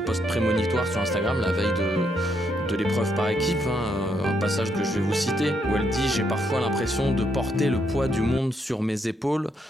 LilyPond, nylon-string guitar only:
\new Staff \with { instrumentName = "Nylon-string guitar" } { \time 4/4 \key g \dorian \tempo 4 = 86 << { <c' d' bes'>8. <c' d' bes'>8. <c' d' bes'>8 <c' d' bes'>8. <c' d' bes'>8. <c' d' bes'>8 | <f bes d'>8. <f bes d'>8. <f bes d'>8 <f bes d'>8 r16 <f bes d'>8. <f bes d'>8 | <g c' e'>8 r16 <g c' e'>8. <g c' e'>16 r16 <g c' e'>8 r16 <g c' e'>8. <g c' e'>8 | } \\ { f4 f4 f4 f4 | g,4 d4 g,4 d4 | c4 g,4 c4 g,4 | } >> }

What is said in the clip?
post prémonitoire sur Instagram la veille de, de l'épreuve par équipe, hein, un passage que je vais vous citer, où elle dit J'ai parfois l'impression de porter le poids du monde sur mes épaules.